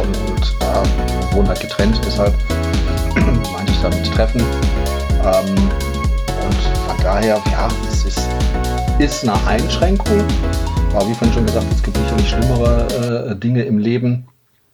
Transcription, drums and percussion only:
0.03 cross-stick, closed hi-hat, tambourine
0.13 cross-stick, closed hi-hat, open hi-hat, tambourine, high conga
0.27 closed hi-hat, tambourine, high conga
0.37 kick, closed hi-hat, open hi-hat, tambourine
0.51 closed hi-hat, tambourine
0.61 closed hi-hat, open hi-hat, tambourine
0.74 snare, closed hi-hat, tambourine
0.84 kick, snare, closed hi-hat, tambourine
0.98 tambourine
1.08 closed hi-hat, open hi-hat, tambourine
1.22 closed hi-hat, tambourine
1.31 kick, closed hi-hat, tambourine
1.45 closed hi-hat, tambourine
1.56 closed hi-hat, open hi-hat, tambourine
1.69 closed hi-hat, tambourine
1.78 kick, snare, closed hi-hat, tambourine
1.93 cross-stick, closed hi-hat, tambourine
2.03 cross-stick, closed hi-hat, open hi-hat, tambourine, high conga
2.16 closed hi-hat, tambourine, high conga
2.26 kick, closed hi-hat, tambourine
2.40 closed hi-hat, tambourine
2.49 closed hi-hat, open hi-hat, tambourine
2.63 closed hi-hat, tambourine
2.73 kick, snare, closed hi-hat, tambourine
2.87 tambourine
2.97 kick, closed hi-hat, open hi-hat, tambourine
3.11 closed hi-hat, tambourine
3.21 kick, closed hi-hat, tambourine
3.34 closed hi-hat, tambourine
3.44 closed hi-hat, open hi-hat, tambourine
3.58 snare, closed hi-hat, tambourine
3.68 kick, snare, closed hi-hat, tambourine
3.81 cross-stick, closed hi-hat, tambourine
3.92 cross-stick, closed hi-hat, open hi-hat, tambourine, high conga
4.05 closed hi-hat, tambourine, high conga
4.15 kick, closed hi-hat, open hi-hat, tambourine
4.29 closed hi-hat, tambourine
4.39 closed hi-hat, open hi-hat, tambourine
4.52 snare, closed hi-hat, tambourine
4.62 kick, snare, closed hi-hat, tambourine
4.76 tambourine
4.86 closed hi-hat, open hi-hat, tambourine
5.00 closed hi-hat, tambourine
5.10 kick, closed hi-hat, tambourine
5.23 closed hi-hat, tambourine
5.33 closed hi-hat, open hi-hat, tambourine
5.47 closed hi-hat, tambourine
5.57 kick, snare, closed hi-hat, tambourine
5.70 cross-stick, closed hi-hat, tambourine
5.80 cross-stick, closed hi-hat, open hi-hat, tambourine, high conga
5.94 closed hi-hat, tambourine, high conga
6.04 kick, closed hi-hat, tambourine
6.17 closed hi-hat, tambourine
6.28 closed hi-hat, open hi-hat, ride, tambourine
6.41 closed hi-hat, tambourine
6.51 kick, snare, closed hi-hat, tambourine
6.64 tambourine
6.75 kick, closed hi-hat, open hi-hat, ride, tambourine
6.89 closed hi-hat, tambourine
6.98 kick, closed hi-hat, tambourine
7.12 closed hi-hat, tambourine
7.22 closed hi-hat, open hi-hat, ride, tambourine
7.36 snare, closed hi-hat, tambourine
7.46 kick, snare, closed hi-hat, tambourine
7.60 cross-stick, closed hi-hat, tambourine
7.69 cross-stick, closed hi-hat, open hi-hat, ride, tambourine, high conga
7.83 closed hi-hat, tambourine, high conga
7.93 kick, closed hi-hat, open hi-hat, tambourine
8.07 closed hi-hat, tambourine
8.16 closed hi-hat, open hi-hat, ride, tambourine
8.30 snare, closed hi-hat, tambourine
8.40 kick, snare, closed hi-hat, tambourine
8.54 tambourine
8.64 closed hi-hat, open hi-hat, ride, tambourine
8.78 closed hi-hat, tambourine
8.88 kick, closed hi-hat, tambourine
9.01 closed hi-hat, tambourine
9.11 closed hi-hat, open hi-hat, ride, tambourine
9.25 closed hi-hat, tambourine
9.35 kick, snare, closed hi-hat, tambourine
9.48 cross-stick, closed hi-hat, tambourine
9.58 cross-stick, closed hi-hat, open hi-hat, ride, tambourine, high conga
9.72 closed hi-hat, tambourine, high conga
9.81 kick, closed hi-hat, tambourine
9.96 closed hi-hat, tambourine
10.06 closed hi-hat, open hi-hat, ride, tambourine
10.19 closed hi-hat, tambourine
10.29 kick, snare, closed hi-hat, tambourine
10.43 tambourine
10.53 kick, closed hi-hat, open hi-hat, ride, tambourine
10.67 closed hi-hat, tambourine
10.77 kick, closed hi-hat, tambourine
10.90 closed hi-hat, tambourine
11.00 closed hi-hat, open hi-hat, ride, tambourine
11.14 snare, closed hi-hat, tambourine
11.24 kick, snare, closed hi-hat, tambourine
11.37 cross-stick, closed hi-hat, tambourine
11.47 cross-stick, snare, closed hi-hat, open hi-hat, ride, tambourine, high conga
11.61 closed hi-hat, tambourine, high conga
11.71 kick, closed hi-hat, open hi-hat, tambourine
11.85 closed hi-hat, tambourine
11.94 closed hi-hat, open hi-hat, ride, tambourine, high conga
12.08 snare, closed hi-hat, tambourine
12.18 kick, snare, closed hi-hat, tambourine
12.31 closed hi-hat, tambourine
12.42 kick, closed hi-hat, open hi-hat, ride, tambourine
12.55 closed hi-hat, tambourine
12.65 kick, snare, closed hi-hat, tambourine
12.79 closed hi-hat, tambourine
12.89 snare, open hi-hat, ride, tambourine
13.02 closed hi-hat, tambourine

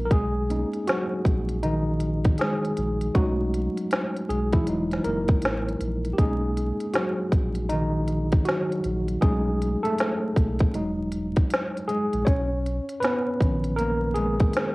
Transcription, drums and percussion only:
0.11 kick, closed hi-hat
0.50 closed hi-hat
0.73 closed hi-hat
0.87 snare, closed hi-hat
1.25 kick, closed hi-hat
1.49 closed hi-hat
1.63 closed hi-hat
2.00 closed hi-hat
2.25 kick, closed hi-hat
2.38 snare, closed hi-hat
2.65 closed hi-hat
2.77 closed hi-hat
3.01 closed hi-hat
3.15 kick, closed hi-hat
3.54 closed hi-hat
3.77 closed hi-hat
3.91 snare, closed hi-hat
4.17 closed hi-hat
4.30 closed hi-hat
4.53 kick, closed hi-hat
4.67 closed hi-hat
4.91 snare, closed hi-hat
5.05 closed hi-hat
5.28 kick, closed hi-hat
5.42 snare, closed hi-hat
5.69 closed hi-hat
5.81 closed hi-hat
6.05 closed hi-hat
6.18 kick, closed hi-hat
6.57 closed hi-hat
6.80 closed hi-hat
6.94 snare, closed hi-hat
7.32 kick, closed hi-hat
7.55 closed hi-hat
7.69 closed hi-hat
8.08 closed hi-hat
8.32 kick, closed hi-hat
8.45 snare, closed hi-hat
8.72 closed hi-hat
8.84 closed hi-hat
9.08 closed hi-hat
9.22 kick, closed hi-hat
9.62 closed hi-hat
9.85 closed hi-hat
9.98 snare, closed hi-hat
10.36 kick, closed hi-hat
10.59 kick, closed hi-hat
10.74 closed hi-hat
11.12 closed hi-hat
11.36 kick, closed hi-hat
11.50 snare, closed hi-hat
11.77 closed hi-hat
11.89 closed hi-hat
12.13 closed hi-hat
12.27 kick, closed hi-hat
12.66 closed hi-hat
12.89 closed hi-hat
13.03 snare, closed hi-hat
13.40 kick, closed hi-hat
13.64 closed hi-hat
13.79 closed hi-hat
14.16 closed hi-hat
14.40 kick, closed hi-hat
14.53 snare, closed hi-hat

